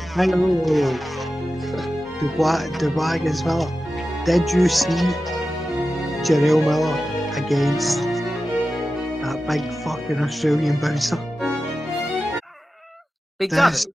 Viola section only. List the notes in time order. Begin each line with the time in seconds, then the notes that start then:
0.26 D#4
0.49 F4
0.71 G4
0.93 G#4
1.05 A#4
1.17 C5
1.40 F4
1.61 G#4
1.73 G4
1.85 G#4
2.07 A#4
2.30 F4
2.52 G4
3.85 F4
4.08 F#4
4.32 G#4
4.55 A#4
4.66 B4
4.76 C#5
5.00 B4
5.23 A#4
5.44 F#4
5.68 F4
5.92 F#4
6.15 G#4
6.37 A#4
6.49 B4
6.61 C#5
6.83 B4
7.08 A#4
7.31 G#4
7.54 D4
7.78 D#4
8.01 F4
8.24 F#4
8.36 G#4
8.48 A#4
8.72 G#4
8.96 F#4
9.19 D#4
9.44 B3
9.93 A#3
11.41 A#3 D#4
11.52 F#3 F#4
11.64 A#3 D#4
11.74 F#3 F#4
11.86 A#3 D#4
11.98 F#3 F#4
12.09 A#3 D#4
12.20 F#3 F#4
12.32 D3 D4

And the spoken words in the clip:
hang on, whoa, whoa. Dubois, Dubois against Miller. Did you see Jarrell Miller against that big fucking Australian bouncer? Big This Daddy?